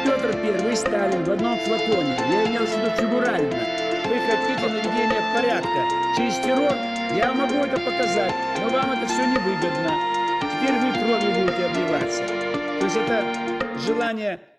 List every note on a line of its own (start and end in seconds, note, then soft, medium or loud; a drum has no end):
0.00 1.37 D2 medium
0.00 1.35 D3 medium
0.00 1.35 C4 medium
0.00 1.35 F4 medium
0.06 0.28 C4 medium
0.06 0.10 A4 medium
0.06 1.13 D5 medium
0.06 closed hi-hat medium
0.19 closed hi-hat soft
0.32 0.77 A3 medium
0.32 0.42 F4 loud
0.32 kick loud
0.32 closed hi-hat soft
0.32 swell medium
0.46 0.55 F5 medium
0.46 closed hi-hat soft
0.59 0.65 F4 medium
0.59 closed hi-hat medium
0.72 0.76 A4 loud
0.72 closed hi-hat soft
0.85 1.08 A3 medium
0.85 0.89 F4 medium
0.85 kick loud
0.85 cross-stick medium
0.85 closed hi-hat soft
0.99 closed hi-hat soft
1.12 1.34 C4 medium
1.12 closed hi-hat medium
1.25 1.29 F4 medium
1.25 closed hi-hat soft
1.39 5.61 F1 medium
1.39 3.49 E3 medium
1.39 5.60 F3 medium
1.39 1.83 E4 medium
1.39 1.48 F4 loud
1.39 5.60 A4 medium
1.39 2.20 F5 loud
1.39 kick loud
1.39 closed hi-hat soft
1.52 1.61 F5 medium
1.52 closed hi-hat soft
1.65 1.72 F4 medium
1.65 closed hi-hat medium
1.79 1.82 A4 loud
1.79 closed hi-hat soft
1.92 2.14 C4 medium
1.92 1.96 F4 loud
1.92 kick loud
1.92 closed hi-hat soft
2.05 closed hi-hat soft
2.18 2.41 C4 medium
2.18 2.47 A5 loud
2.18 closed hi-hat medium
2.32 2.36 F4 medium
2.32 closed hi-hat soft
2.45 2.89 A3 medium
2.45 2.51 A4 loud
2.45 2.73 F5 loud
2.45 kick loud
2.45 closed hi-hat soft
2.59 2.65 F4 medium
2.59 closed hi-hat soft
2.72 2.76 A4 medium
2.72 3.25 E5 medium
2.72 closed hi-hat medium
2.86 closed hi-hat soft
2.98 3.20 A3 medium
2.98 3.07 F4 loud
2.98 kick loud
2.98 cross-stick medium
2.98 closed hi-hat soft
3.12 3.21 F5 medium
3.12 closed hi-hat soft
3.25 3.47 C4 medium
3.25 3.31 F4 medium
3.25 closed hi-hat medium
3.38 3.42 A4 loud
3.38 closed hi-hat soft
3.51 5.62 D4 medium
3.51 3.95 E4 loud
3.51 3.55 F4 loud
3.51 4.06 F5 loud
3.51 kick loud
3.51 closed hi-hat soft
3.65 closed hi-hat soft
3.78 closed hi-hat medium
3.91 3.95 F4 medium
3.91 closed hi-hat soft
4.04 4.26 C4 medium
4.04 4.11 A4 medium
4.04 4.60 A5 loud
4.04 kick loud
4.04 closed hi-hat soft
4.18 4.24 F4 medium
4.18 closed hi-hat soft
4.31 4.53 C4 medium
4.31 4.35 A4 medium
4.31 closed hi-hat medium
4.45 closed hi-hat soft
4.57 5.02 A3 medium
4.57 4.67 F4 loud
4.57 4.86 F5 loud
4.57 kick loud
4.57 closed hi-hat soft
4.71 4.80 F5 medium
4.71 closed hi-hat soft
4.84 4.90 F4 medium
4.84 5.63 A5 loud
4.84 closed hi-hat medium
4.97 5.01 A4 loud
4.97 closed hi-hat soft
5.10 5.33 A3 medium
5.10 5.14 F4 medium
5.10 kick loud
5.10 cross-stick medium
5.10 closed hi-hat soft
5.24 closed hi-hat soft
5.37 5.59 C4 medium
5.37 closed hi-hat medium
5.50 5.54 F4 medium
5.50 closed hi-hat soft
5.63 9.86 C2 medium
5.63 9.85 C3 medium
5.63 9.85 A#3 medium
5.63 14.07 F4 medium
5.63 6.08 F4 medium
5.63 5.70 A4 loud
5.63 6.18 A#5 loud
5.63 kick loud
5.63 closed hi-hat soft
5.76 5.83 F4 medium
5.76 closed hi-hat soft
5.90 5.94 A4 medium
5.90 closed hi-hat medium
6.03 closed hi-hat soft
6.17 6.39 C4 medium
6.17 6.26 F4 loud
6.17 6.72 G5 loud
6.17 kick loud
6.17 closed hi-hat soft
6.30 6.39 F5 medium
6.30 closed hi-hat soft
6.43 6.66 C4 medium
6.43 6.49 F4 medium
6.43 closed hi-hat medium
6.56 6.60 A#4 loud
6.56 closed hi-hat soft
6.70 7.14 A#3 medium
6.70 6.74 F4 loud
6.70 7.25 F5 loud
6.70 kick loud
6.70 closed hi-hat soft
6.83 closed hi-hat soft
6.96 closed hi-hat medium
7.09 7.13 F4 medium
7.09 closed hi-hat soft
7.23 7.45 A#3 medium
7.23 7.29 A4 medium
7.23 7.63 G5 loud
7.23 kick loud
7.23 cross-stick medium
7.23 closed hi-hat soft
7.36 7.42 F4 medium
7.36 closed hi-hat soft
7.49 7.72 C4 medium
7.49 7.53 A4 medium
7.49 closed hi-hat medium
7.63 closed hi-hat soft
7.76 8.20 F4 loud
7.76 7.85 F4 loud
7.76 8.31 F5 loud
7.76 kick loud
7.76 closed hi-hat soft
7.89 7.99 F5 medium
7.89 closed hi-hat soft
8.03 8.09 F4 medium
8.03 closed hi-hat medium
8.15 8.19 A#4 loud
8.15 closed hi-hat soft
8.29 8.51 C4 medium
8.29 8.33 F4 loud
8.29 8.57 A5 loud
8.29 kick loud
8.29 closed hi-hat soft
8.43 closed hi-hat soft
8.55 8.78 C4 medium
8.55 9.08 G5 loud
8.55 closed hi-hat medium
8.69 8.73 F4 medium
8.69 closed hi-hat soft
8.82 9.26 A#3 medium
8.82 8.88 A4 loud
8.82 kick loud
8.82 closed hi-hat soft
8.95 9.02 F4 medium
8.95 closed hi-hat soft
9.09 9.18 F4 loud
9.09 9.90 A5 loud
9.09 closed hi-hat medium
9.22 9.28 F5 loud
9.22 closed hi-hat soft
9.36 9.58 A#3 medium
9.36 kick loud
9.36 cross-stick medium
9.36 closed hi-hat soft
9.49 9.52 E4 medium
9.49 closed hi-hat soft
9.62 9.84 C4 medium
9.62 closed hi-hat medium
9.75 9.84 C5 medium
9.75 closed hi-hat soft
9.88 14.07 G1 medium
9.88 14.07 G3 medium
9.88 10.33 F4 medium
9.88 9.92 F4 loud
9.88 14.07 A#4 medium
9.88 10.43 A#5 loud
9.88 kick loud
9.88 closed hi-hat soft
10.01 closed hi-hat soft
10.14 closed hi-hat medium
10.28 10.32 F4 medium
10.28 closed hi-hat soft
10.41 10.64 D4 medium
10.41 10.48 A4 loud
10.41 10.95 G5 loud
10.41 kick loud
10.41 closed hi-hat soft
10.55 10.61 F4 medium
10.55 closed hi-hat soft
10.68 10.90 D4 medium
10.68 10.72 A4 medium
10.68 closed hi-hat medium
10.81 closed hi-hat soft
10.94 11.39 A#3 medium
10.94 11.04 F4 loud
10.94 11.47 F5 loud
10.94 kick loud
10.94 closed hi-hat soft
11.08 11.17 F5 medium
11.08 closed hi-hat soft
11.21 11.28 F4 medium
11.21 closed hi-hat medium
11.34 11.38 A#4 loud
11.34 closed hi-hat soft
11.48 11.70 A#3 medium
11.48 11.52 F4 medium
11.48 11.76 F5 medium
11.48 kick loud
11.48 cross-stick medium
11.48 closed hi-hat soft
11.61 closed hi-hat soft
11.74 11.97 D4 medium
11.74 12.02 E5 medium
11.74 closed hi-hat medium
11.88 11.92 F4 medium
11.88 closed hi-hat soft
12.01 12.45 F4 loud
12.01 12.07 A4 loud
12.01 12.82 D5 medium
12.01 kick loud
12.01 closed hi-hat soft
12.14 12.20 F4 medium
12.14 closed hi-hat soft
12.28 12.31 A4 medium
12.28 closed hi-hat medium
12.41 closed hi-hat soft
12.54 12.76 D4 medium
12.54 12.63 F4 loud
12.54 kick loud
12.54 closed hi-hat soft
12.67 12.76 F5 medium
12.67 closed hi-hat soft
12.81 13.03 D4 medium
12.81 12.87 F4 medium
12.81 13.60 G5 medium
12.81 closed hi-hat medium
12.94 12.98 A#4 loud
12.94 closed hi-hat soft
13.07 13.51 A#3 medium
13.07 13.11 F4 loud
13.07 kick loud
13.07 closed hi-hat soft
13.21 closed hi-hat soft
13.34 closed hi-hat medium
13.47 13.51 F4 medium
13.47 closed hi-hat soft
13.60 13.82 A#3 medium
13.60 13.66 A4 loud
13.60 kick loud
13.60 cross-stick medium
13.60 closed hi-hat soft
13.74 13.80 F4 medium
13.74 closed hi-hat soft
13.87 14.07 D4 medium
13.87 13.91 A4 medium
13.87 closed hi-hat medium
14.01 closed hi-hat soft